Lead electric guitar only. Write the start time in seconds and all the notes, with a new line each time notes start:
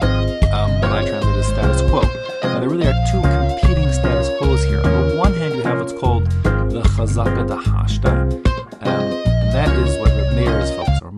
0.02 D#5
0.82 C#5
1.22 C5
2.02 C5
2.42 D#5
2.82 F5
3.63 C#5
4.44 A#4
8.46 C5
8.86 D#5
9.67 C#5
10.47 D#5
10.82 G5
10.88 F5